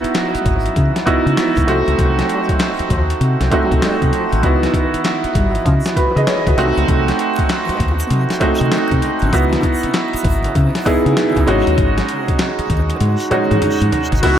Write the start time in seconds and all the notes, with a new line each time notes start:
Already playing: B3 D#4 E4 F#4
0.04 muted fingered electric bass stroke, closed hi-hat
0.14 snare, clap, closed hi-hat
0.35 muted fingered electric bass stroke, closed hi-hat
0.45 G#1, kick, closed hi-hat
0.66 closed hi-hat
0.76 C#3, kick, closed hi-hat
0.96 snare, closed hi-hat
1.06 B3 D#4 E4 F#4, muted fingered electric bass stroke, kick, closed hi-hat
1.26 C#3, closed hi-hat
1.37 snare, clap, closed hi-hat
1.57 C#2, kick, closed hi-hat
1.67 C2 A3 C4 D#4 F#4, closed hi-hat
1.88 C#2, closed hi-hat
1.99 C2, kick, closed hi-hat
2.19 snare, closed hi-hat
2.29 closed hi-hat
2.49 muted fingered electric bass stroke, kick, closed hi-hat
2.59 snare, clap, closed hi-hat
2.79 muted fingered electric bass stroke, closed hi-hat
2.90 D#2, kick, closed hi-hat
3.10 closed hi-hat
3.21 C3, closed hi-hat
3.41 C2, snare, closed hi-hat
3.51 A3 C4 D#4 F#4, kick, closed hi-hat
3.71 C2, kick, closed hi-hat
3.82 snare, clap, closed hi-hat
4.02 C3, kick, closed hi-hat
4.13 closed hi-hat
4.32 G#1, closed hi-hat
4.43 C#2 B3 D#4 E4 F#4, kick, closed hi-hat
4.63 snare, closed hi-hat
4.74 kick, closed hi-hat
4.94 muted fingered electric bass stroke, closed hi-hat
5.04 snare, clap, closed hi-hat
5.24 muted fingered electric bass stroke, closed hi-hat
5.35 G#1, kick, closed hi-hat
5.55 closed hi-hat
5.66 C#3, kick, closed hi-hat
5.86 snare, closed hi-hat
5.96 F#4 B4, muted fingered electric bass stroke, kick, closed hi-hat
6.16 C#3 G#4 D#5, closed hi-hat
6.27 G#4 C#5, snare, clap, closed hi-hat
6.47 C#2 F#4 B4, kick, closed hi-hat
6.57 C2 A3 C4 D#4 F#4, closed hi-hat
6.77 C#2, closed hi-hat
6.88 C2, kick, closed hi-hat
7.08 snare, closed hi-hat
7.19 closed hi-hat
7.39 muted fingered electric bass stroke, kick, closed hi-hat
7.49 snare, clap, closed hi-hat
7.69 muted fingered electric bass stroke, closed hi-hat
7.80 D#2, kick, closed hi-hat
8.00 closed hi-hat
8.10 C3, closed hi-hat
8.30 snare, closed hi-hat
8.40 A3 C4 D#4 F#4, muted fingered electric bass stroke, kick, closed hi-hat
8.61 C3, closed hi-hat
8.72 snare, clap, closed hi-hat
8.91 C3, kick, closed hi-hat
9.02 closed hi-hat
9.22 G#1, closed hi-hat
9.33 C#2 B3 D#4 E4 F#4, kick, closed hi-hat
9.53 snare, closed hi-hat
9.63 kick, closed hi-hat
9.83 muted fingered electric bass stroke, closed hi-hat
9.94 snare, clap, closed hi-hat
10.13 muted fingered electric bass stroke, closed hi-hat
10.24 G#1, kick, closed hi-hat
10.44 closed hi-hat
10.55 C#3, kick, closed hi-hat
10.75 snare, closed hi-hat
10.85 B3 D#4 E4 G#4, muted fingered electric bass stroke, kick, closed hi-hat
11.06 C#3, closed hi-hat
11.17 snare, clap, closed hi-hat
11.36 C#2, kick, closed hi-hat
11.47 G#1 G#3 C#4 D#4 F#4, closed hi-hat
11.67 D#2, closed hi-hat
11.78 G#1, kick, closed hi-hat
11.98 snare, closed hi-hat
12.09 closed hi-hat
12.28 muted fingered electric bass stroke, kick, closed hi-hat
12.39 snare, clap, closed hi-hat
12.59 muted fingered electric bass stroke, closed hi-hat
12.70 D#2, kick, closed hi-hat
12.90 closed hi-hat
13.00 G#2, closed hi-hat, high tom
13.20 closed hi-hat
13.31 G#3 C#4 D#4 F#4, muted fingered electric bass stroke, closed hi-hat, mid tom
13.51 G#2, closed hi-hat, mid tom
13.62 closed hi-hat, mid tom
13.81 G#2, closed hi-hat
13.92 closed hi-hat, floor tom
14.12 G#1, closed hi-hat, floor tom
14.23 C#2 E3 B3 C#4 D#4 E4 F#4, kick, closed hi-hat, crash, tambourine